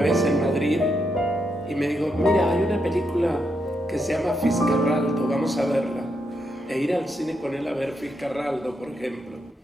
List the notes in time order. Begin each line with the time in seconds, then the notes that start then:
Already playing: A#4
0.00 G2 F3
0.04 A3 B3
0.10 F4 G4 B4 D5
0.80 D#5
1.15 B4 D5 F5
2.13 F2 F3
2.18 A#3 D#4
2.23 G4 D#5 A#5
3.35 A#4
3.65 C5
4.00 D5
4.29 D#5
4.43 A#2
4.50 F3
4.56 C4
4.61 D4 D6
4.69 A4